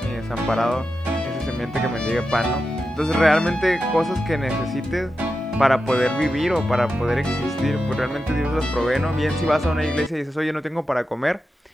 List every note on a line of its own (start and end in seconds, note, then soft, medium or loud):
0.02 0.49 A1 loud
0.02 0.68 A2 medium
0.02 0.20 C#5 medium
0.21 0.39 E4 soft
0.36 0.70 E3 loud
0.36 0.46 A3 medium
0.36 0.45 A3 medium
0.36 0.70 A3 medium
0.36 0.45 C#4 medium
0.36 0.70 C#4 medium
0.36 0.46 E4 medium
0.36 0.45 E4 medium
0.36 0.71 E4 loud
0.36 0.57 A4 medium
0.36 0.46 C#5 medium
0.36 0.46 A5 loud
0.56 0.72 C#5 medium
0.71 1.18 E2 medium
0.71 1.37 E2 medium
0.71 1.08 C#5 medium
1.05 1.38 E3 medium
1.05 1.15 A3 loud
1.05 1.39 A3 medium
1.05 1.14 A3 medium
1.05 1.39 C#4 loud
1.05 1.14 C#4 medium
1.05 1.15 E4 loud
1.05 1.14 E4 medium
1.05 1.39 E4 loud
1.05 1.15 C#5 loud
1.05 1.26 E5 loud
1.05 1.15 A5 medium
1.24 1.42 C#5 medium
1.40 1.64 D2 loud
1.40 1.73 D3 loud
1.40 1.59 D5 medium
1.59 1.76 F#4 soft
1.74 2.04 B1 medium
1.74 2.07 D3 medium
1.74 1.84 A3 medium
1.74 2.08 A3 medium
1.74 1.83 A3 medium
1.74 2.08 D4 medium
1.74 1.83 D4 medium
1.74 1.84 F#4 medium
1.74 1.83 F#4 medium
1.74 2.08 F#4 medium
1.74 1.93 A4 medium
1.74 1.84 D5 medium
1.74 1.84 A5 loud
1.93 2.11 D5 loud
2.09 2.38 C#2 medium
2.09 2.75 A2 medium
2.09 2.27 C#5 loud
2.28 2.46 D5 loud
2.43 2.73 D2 medium
2.43 2.76 D3 medium
2.43 2.53 A3 loud
2.43 2.76 A3 medium
2.43 2.52 A3 medium
2.43 2.77 D4 loud
2.43 2.52 D4 medium
2.43 2.53 F#4 loud
2.43 2.52 F#4 medium
2.43 2.77 F#4 loud
2.43 2.53 D5 loud
2.43 2.61 E5 medium
2.43 2.53 A5 loud
2.62 2.80 F#5 medium
2.78 3.25 E2 loud
2.78 3.44 E2 medium
2.78 2.96 G#5 medium
2.97 3.14 A5 medium
3.12 3.45 E3 medium
3.12 3.45 G#3 medium
3.12 3.21 B3 medium
3.12 3.46 B3 medium
3.12 3.22 E4 medium
3.12 3.16 E4 medium
3.12 3.46 E4 loud
3.12 3.22 B4 medium
3.12 3.22 G#5 loud
3.12 3.30 C#6 loud
3.31 3.48 A5 loud
3.47 3.94 B1 medium
3.47 4.12 B2 medium
3.47 4.50 G#5 loud
3.80 4.14 E3 loud
3.80 4.14 G#3 medium
3.80 3.90 B3 medium
3.80 3.89 B3 medium
3.80 4.14 B3 loud
3.80 3.91 E4 loud
3.80 3.84 E4 medium
3.80 4.15 E4 loud
3.80 3.91 B4 loud
3.80 3.91 G#5 loud
4.15 4.62 A1 loud
4.15 4.81 A2 loud
4.49 4.67 E3 medium
4.49 4.59 A3 medium
4.49 4.67 A3 loud
4.49 4.58 A3 medium
4.49 4.68 C#4 loud
4.49 4.58 C#4 medium
4.49 4.59 E4 medium
4.49 4.58 E4 medium
4.49 4.66 E4 loud
4.49 4.59 C#5 medium
4.49 4.59 A5 medium
4.67 4.85 C#4 soft
4.67 4.83 E4 medium
4.84 5.31 E1 medium
4.84 5.49 E2 loud
5.18 5.51 E3 medium
5.18 5.28 A3 loud
5.18 5.51 A3 medium
5.18 5.27 A3 medium
5.18 5.27 C#4 medium
5.18 5.52 C#4 medium
5.18 5.28 E4 medium
5.18 5.27 E4 medium
5.18 5.52 E4 medium
5.18 5.28 C#5 medium
5.18 5.28 A5 loud
5.53 5.99 A1 loud
5.53 6.18 A2 medium
5.53 5.86 A3 medium
5.87 6.04 E3 medium
5.87 6.36 A3 medium
5.87 6.05 A3 medium
5.87 6.05 C#4 loud
5.87 6.04 E4 medium
5.87 6.07 E5 loud
6.05 6.53 C#4 medium
6.05 6.22 C#4 soft
6.05 6.21 E4 medium
6.05 6.23 C#5 loud
6.21 6.68 E1 medium
6.21 6.54 A2 loud
6.21 6.54 E4 medium
6.21 6.57 C5 medium
6.39 6.72 A4 medium
6.56 6.88 G#2 loud
6.56 6.90 E4 medium
6.56 6.90 C#5 medium
6.73 6.90 A4 medium
6.90 7.36 F#1 loud
6.90 7.55 F#2 loud
6.90 7.23 A#3 medium
7.08 7.41 C#4 medium
7.23 7.41 E3 medium
7.23 7.41 A#3 medium
7.23 7.73 A#3 medium
7.23 7.42 C#4 loud
7.23 7.40 F#4 loud
7.23 7.41 E5 medium
7.42 7.89 C#4 medium
7.42 7.59 C#4 medium
7.42 7.57 F#4 medium
7.42 7.60 C#5 medium
7.58 8.05 C#2 medium
7.58 7.91 G#2 loud
7.58 7.75 E4 medium
7.58 7.94 C5 medium
7.76 7.92 E4 medium
7.92 8.25 A#2 medium
7.92 8.10 E4 medium
7.92 8.27 C#5 medium
8.11 8.27 E4 medium
8.26 8.73 B1 loud
8.26 8.92 B2 loud
8.26 8.95 B3 medium
8.45 8.92 D4 medium
8.60 8.78 D3 medium
8.60 8.78 B3 medium
8.60 8.79 D4 loud
8.60 8.77 F#4 loud
8.60 9.09 A4 medium
8.60 8.78 E5 loud
8.78 8.95 D4 soft
8.78 8.94 F#4 medium
8.78 9.26 F#4 medium
8.78 8.96 C5 loud
8.94 9.41 F#1 medium
8.94 9.60 F#2 loud
8.94 9.44 B3 medium
8.94 9.30 B4 loud
9.13 9.46 D4 medium
9.29 9.62 D3 medium
9.29 9.62 B3 medium
9.29 9.62 D4 loud
9.29 9.63 F#4 medium
9.29 9.63 F#4 loud
9.29 9.63 D5 medium
9.47 9.63 D4 soft
9.63 10.07 E2 medium
9.63 10.07 E2 loud
9.63 10.07 B3 medium
9.81 9.97 E4 medium
9.81 9.99 D5 medium
9.97 10.07 E3 medium
9.97 10.07 G#3 loud
9.97 10.07 B3 loud
9.97 10.07 E4 medium
9.97 10.07 E4 loud
9.97 10.07 E5 medium